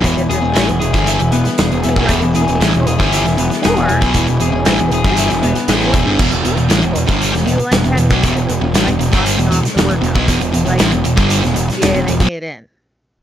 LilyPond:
<<
  \new Staff \with { instrumentName = "Clean electric guitar" } { \time 4/4 \key e \mixolydian \tempo 4 = 117 <e b e' gis'>8 gis'8 e'8 gis'8 e'8 b8 gis'8 e'8 | e8 gis'8 e'8 gis'8 e'8 b8 gis'8 e'8 | e8 gis'8 e'8 gis'8 e'8 b8 gis'8 e'8 | r1 |
r1 | r1 | }
  \new Staff \with { instrumentName = "Distorted electric guitar" } { \clef bass \time 4/4 \key e \mixolydian <e, b,>16 <e, b,>16 <e, b,>16 <e, b,>16 <a, e>16 <e, b,>16 <e, b,>16 <g, d g>8 <e, b,>16 <e, b,>16 r16 <e, b,>16 <e, b,>16 <e, b,>16 <b, fis>16 | <e, b,>16 <e, b,>16 <e, b,>16 <e, b,>16 <a, e>16 <e, b,>16 <e, b,>16 <g, d g>8 <e, b,>16 <e, b,>16 r16 <e, b,>16 <e, b,>16 <e, b,>16 <b, fis>16 | <e, b,>16 <e, b,>16 <e, b,>16 <e, b,>16 <a, e>16 <e, b,>16 <e, b,>16 <g, d g>8 <e, b,>16 <e, b,>16 r16 <a, e a>8 <e, b,>16 <g, d>16 | <e, b,>16 <e, b,>16 <e, b,>16 <e, b,>16 <a, e>16 <e, b,>16 <e, b,>16 <g, d g>8 <e, b,>16 <e, b,>16 r16 <e, b,>16 <e, b,>16 <e, b,>16 <b, fis>16 |
<e, b,>16 <e, b,>16 <e, b,>16 <e, b,>16 <a, e>16 <e, b,>16 <e, b,>16 <g, d g>8 <e, b,>16 <e, b,>16 r16 <e, b,>16 <e, b,>16 <e, b,>16 <b, fis>16 | <e, b,>16 <e, b,>16 <e, b,>16 <e, b,>16 <a, e>16 <e, b,>16 <e, b,>16 <g, d g>8 <e, b,>16 <e, b,>16 r16 <e, b,>16 <e, b,>16 <e, b,>16 <b, fis>16 | }
  \new Staff \with { instrumentName = "Picked electric bass" } { \clef bass \time 4/4 \key e \mixolydian e,,16 e,,16 e,,16 e,,16 a,,16 e,,16 e,,16 g,,8 e,,16 e,,16 r16 e,,16 e,,16 e,,16 b,,16 | e,,16 e,,16 e,,16 e,,16 a,,16 e,,16 e,,16 g,,8 e,,16 e,,16 r16 e,,16 e,,16 e,,16 b,,16 | e,,16 e,,16 e,,16 e,,16 a,,16 e,,16 e,,16 g,,8 e,,16 e,,16 r16 a,,8 e,,16 g,,16 | e,,16 e,,16 e,,16 e,,16 a,,16 e,,16 e,,16 g,,8 e,,16 e,,16 r16 e,,16 e,,16 e,,16 b,,16 |
e,,16 e,,16 e,,16 e,,16 a,,16 e,,16 e,,16 g,,8 e,,16 e,,16 r16 e,,16 e,,16 e,,16 b,,16 | e,,16 e,,16 e,,16 e,,16 a,,16 e,,16 e,,16 g,,8 e,,16 e,,16 r16 e,,16 e,,16 e,,16 b,,16 | }
  \new DrumStaff \with { instrumentName = "Drums" } \drummode { \time 4/4 <hh bd>16 hh16 hh8 <hh sn>16 hh16 hh16 <hh bd>16 hh16 hh16 hh16 <hh sn>16 <hh sn>16 hh16 hh16 bd16 | <hh bd>16 hh16 hh16 hh16 <hh sn>16 hh16 hh16 <hh bd>16 hh16 <hh sn>16 hh16 <hh sn>16 <hh sn>16 hh16 hh16 <hh bd>16 | <hh bd>16 hh16 hh8 <hh sn>16 hh16 hh16 <hh bd>16 hh16 <hh sn>16 hh16 <hh sn>16 <hh sn>16 hh16 <hh bd>8 | <cymc bd>16 hh16 hh16 hh16 <hh sn>16 hh16 hh16 <hh bd>16 hh16 <hh sn>16 hh16 hh16 <hh sn>16 hh16 hh16 <hh bd>16 |
<hh bd>16 hh16 hh8 <hh sn>16 hh16 hh16 <hh bd>16 hh16 hh16 hh16 <hh sn>16 <hh sn>16 hh16 hh16 bd16 | <hh bd>16 hh16 hh16 hh16 <hh sn>16 hh16 hh16 <hh bd>16 hh16 <hh sn>16 hh16 <hh sn>16 <hh sn>16 hh16 hh16 <hh bd>16 | }
>>